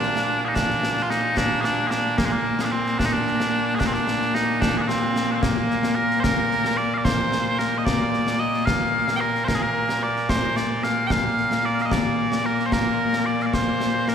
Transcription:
0.00 14.14 A#2 medium
0.00 2.18 A#3 medium
0.00 0.45 D4 loud
0.00 snare soft
0.15 snare medium
0.45 0.55 D#4 medium
0.45 0.49 G#4 medium
0.55 1.03 D4 loud
0.55 concert bass drum medium
0.55 snare medium
0.70 snare soft
0.83 snare medium
0.97 snare soft
1.03 1.10 F4 medium
1.10 1.38 D#4 medium
1.10 snare medium
1.37 1.61 D4 loud
1.37 concert bass drum soft
1.37 snare medium
1.61 1.87 D4 loud
1.61 1.65 G#4 loud
1.61 snare medium
1.87 2.18 D4 medium
1.87 1.91 G#4 medium
1.87 snare medium
2.18 2.25 A#3 medium
2.18 concert bass drum medium
2.18 snare loud
2.25 2.32 G#3 medium
2.32 2.61 A#3 medium
2.59 2.65 G#4 medium
2.59 snare medium
2.65 2.72 D4 medium
2.72 2.99 C4 medium
2.86 snare soft
2.99 3.06 D4 loud
2.99 concert bass drum medium
2.99 snare loud
3.06 3.13 D#4 medium
3.13 3.75 D4 medium
3.27 snare soft
3.40 snare medium
3.75 3.80 G#4 loud
3.80 3.87 D4 loud
3.80 concert bass drum medium
3.80 snare medium
3.87 3.93 C4 medium
3.93 4.35 D4 medium
3.93 snare soft
4.08 snare medium
4.22 snare soft
4.35 4.61 D#4 medium
4.35 snare medium
4.61 4.78 D4 loud
4.61 concert bass drum medium
4.61 snare loud
4.78 4.88 D4 medium
4.78 4.82 G#4 medium
4.88 5.32 C4 medium
4.88 snare medium
5.16 snare medium
5.32 5.42 C4 medium
5.32 5.35 D4 medium
5.42 5.95 A#3 medium
5.42 concert bass drum medium
5.42 snare loud
5.70 snare soft
5.83 snare medium
5.95 6.20 A#4 medium
6.11 snare soft
6.20 6.77 A#4 loud
6.20 6.23 C5 loud
6.24 concert bass drum medium
6.24 snare loud
6.51 snare soft
6.65 snare medium
6.77 6.94 D5 loud
6.94 7.05 D5 medium
6.94 6.98 F5 medium
7.05 7.58 C5 medium
7.05 concert bass drum medium
7.05 snare medium
7.32 snare medium
7.58 7.78 A#4 medium
7.58 snare medium
7.78 7.85 D#5 medium
7.85 8.40 D5 loud
7.85 concert bass drum medium
7.85 snare medium
8.13 snare soft
8.27 snare medium
8.40 8.66 D#5 loud
8.54 snare soft
8.66 9.16 F5 loud
8.66 concert bass drum medium
8.66 snare medium
9.08 snare medium
9.16 9.20 G5 medium
9.20 9.44 A#4 medium
9.35 snare soft
9.44 9.55 A#4 loud
9.44 9.48 C5 loud
9.48 concert bass drum soft
9.48 snare medium
9.55 9.62 G#4 medium
9.62 10.03 A#4 medium
9.89 snare medium
10.03 10.30 D5 medium
10.16 snare soft
10.29 10.56 C5 medium
10.29 concert bass drum medium
10.29 snare medium
10.56 10.84 D5 medium
10.56 snare medium
10.83 11.07 F5 medium
10.83 snare medium
11.07 11.11 G5 loud
11.07 concert bass drum medium
11.07 snare medium
11.11 11.66 F5 loud
11.37 snare soft
11.51 snare medium
11.65 11.82 D5 loud
11.78 11.86 F5 medium
11.78 snare soft
11.86 11.92 D#5 medium
11.91 12.46 D5 medium
11.91 concert bass drum medium
11.91 snare medium
12.32 snare medium
12.46 12.66 A#4 medium
12.59 snare soft
12.66 12.73 C5 medium
12.72 13.26 A#4 medium
12.72 concert bass drum soft
12.72 snare medium
13.13 snare medium
13.26 13.42 D5 medium
13.40 13.46 F5 medium
13.40 snare soft
13.46 13.54 D5 medium
13.53 14.08 C5 medium
13.53 concert bass drum soft
13.53 snare medium
13.81 snare medium
14.08 14.14 A#4 medium
14.08 snare medium

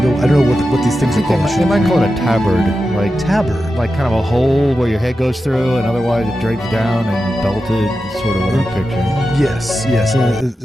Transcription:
0.00 1.24 D2 medium
0.00 0.25 G3 medium
0.00 1.24 D4 medium
0.00 0.22 F#4 medium
0.23 0.34 F#3 medium
0.23 0.75 F#4 medium
0.23 0.49 F#5 medium
0.49 0.60 A3 medium
0.49 0.75 A5 medium
0.74 0.85 B3 medium
0.74 1.27 F#4 medium
0.74 1.01 B5 medium
1.01 1.15 A3 medium
1.01 1.14 A5 medium
1.13 1.28 B3 medium
1.13 1.27 B5 medium
1.25 2.31 C2 medium
1.25 1.36 A3 medium
1.25 2.29 E4 medium
1.25 2.30 E4 medium
1.25 1.52 A5 medium
1.52 1.79 G3 medium
1.52 1.78 G5 medium
1.77 2.05 F#3 medium
1.77 2.03 F#5 medium
2.05 2.10 A3 medium
2.05 2.18 A5 medium
2.19 2.31 B3 medium
2.19 2.31 B5 medium
2.31 3.35 B1 medium
2.31 2.57 A3 medium
2.31 2.82 E4 medium
2.31 2.82 E4 soft
2.31 2.57 A5 medium
2.57 2.84 G3 medium
2.57 2.83 G5 medium
2.83 3.10 F#3 medium
2.83 3.35 F#4 medium
2.83 3.37 A4 soft
2.83 3.09 F#5 soft
3.10 3.37 D#3 medium
3.10 3.37 D#5 soft
3.36 5.33 E2 soft
3.36 5.00 E3 soft
3.36 3.84 G4 soft
3.36 5.29 G4 soft
3.36 5.00 E5 soft
3.90 4.16 B4 soft
4.19 4.46 A4 soft
4.46 4.73 G4 soft
4.73 4.86 B4 soft
4.89 5.01 C5 soft
5.00 5.27 B4 soft
5.27 5.32 A4 soft
5.42 5.54 B4 soft
5.53 6.00 B1 soft
5.53 6.00 B2 soft
5.53 5.61 F#4 soft
5.53 5.61 D5 soft
5.53 5.90 F#5 medium
5.81 5.89 F#4 soft
5.81 5.89 D5 soft
5.94 6.20 G5 medium
6.06 6.53 B1 soft
6.06 6.52 B2 soft
6.06 6.16 F#4 soft
6.06 6.17 D5 soft
6.21 6.59 A5 medium
6.34 6.42 F#4 soft
6.34 6.42 D5 soft
6.58 7.05 B1 medium
6.58 7.04 B2 soft
6.58 6.66 F#4 soft
6.58 6.67 D5 soft
6.58 7.07 E5 medium
6.58 6.72 B5 medium
6.75 6.86 F#5 soft
6.85 6.94 F#4 soft
6.85 6.94 D5 soft
6.85 7.11 A5 medium
7.10 7.57 B1 medium
7.10 7.57 B2 soft
7.10 7.20 F#4 soft
7.10 7.62 D5 soft
7.10 7.20 D5 soft
7.10 7.50 B5 medium
7.37 7.45 F#4 soft
7.37 7.45 D5 soft
7.51 7.56 A5 medium
7.62 8.09 A#1 soft
7.62 8.09 A#2 soft
7.62 7.70 F#4 soft
7.62 8.64 C#5 medium
7.62 7.70 C#5 soft
7.62 7.88 A#5 medium
7.88 7.96 F#4 soft
7.88 7.96 C#5 soft
7.88 8.14 B5 medium
8.13 8.61 A#1 medium
8.13 8.61 A#2 soft
8.13 8.21 F#4 soft
8.13 8.22 C#5 soft
8.13 8.54 C#6 medium
8.40 8.48 F#4 soft
8.40 8.48 C#5 soft
8.55 8.67 A#5 medium
8.65 9.12 A#1 medium
8.65 9.12 A#2 medium
8.65 8.73 F#4 soft
8.65 9.67 A#4 medium
8.65 8.74 C#5 soft
8.65 8.76 F#5 medium
8.91 8.99 F#4 soft
8.91 9.00 C#5 soft
8.91 9.18 G5 medium
9.16 9.64 A#1 soft
9.16 9.64 A#2 soft
9.16 9.24 F#4 soft
9.16 9.25 C#5 soft
9.16 9.42 F#5 medium
9.42 9.50 F#4 soft
9.42 9.51 C#5 soft
9.42 9.51 F#5 medium
9.68 10.15 A1 soft
9.68 10.15 A2 medium
9.68 9.77 F#4 soft
9.68 10.20 C#5 soft
9.68 9.76 C#5 soft
9.68 10.08 E5 medium
9.93 10.01 F#4 soft
9.93 10.01 C#5 soft
10.08 10.34 F#5 medium
10.17 10.41 A1 medium
10.17 10.25 F#4 soft
10.17 10.41 A4 soft
10.17 10.25 C#5 soft
10.22 10.41 A2 medium
10.35 10.41 G5 medium

